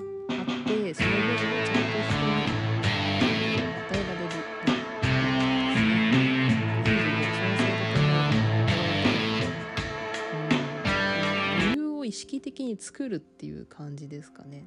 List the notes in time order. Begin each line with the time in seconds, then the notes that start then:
0.29 snare
0.47 snare
0.66 snare
0.96 A2 A3 E4 A4 C#5
1.02 A1, kick, ride, shaker
1.37 ride, shaker
1.74 snare, ride, shaker
2.10 D2 D3, kick, ride, shaker
2.47 A1 A2, kick, ride, shaker
2.83 G1 G2, ride, shaker
3.19 A1 A2, snare, ride, shaker
3.40 snare
3.56 muted distorted electric guitar stroke, muted picked electric bass stroke, ride
3.76 shaker
3.94 kick, ride, shaker
4.30 ride, shaker
4.67 snare, ride, shaker
5.03 C2 C3, kick, ride, shaker
5.39 ride, shaker
5.75 A1 A2, kick, ride, shaker
6.12 C2 C3, snare, ride, shaker
6.32 snare
6.49 A1 A2, ride, shaker
6.68 shaker
6.85 A1 A2, kick, ride, shaker
7.22 ride, shaker
7.59 snare, ride, shaker
7.95 D2 D3, kick, ride, shaker
8.31 A1 A2, kick, ride, shaker
8.67 G1 G2, ride, shaker
9.03 A1 A2, snare, ride, shaker
9.40 muted distorted electric guitar stroke, muted picked electric bass stroke, ride, shaker
9.60 shaker
9.77 kick, ride, shaker
10.14 ride, shaker
10.50 snare, ride, shaker
10.85 G2 G3, kick, ride, shaker
11.07 shaker
11.23 ride, shaker
11.58 E2 E3, kick, ride, shaker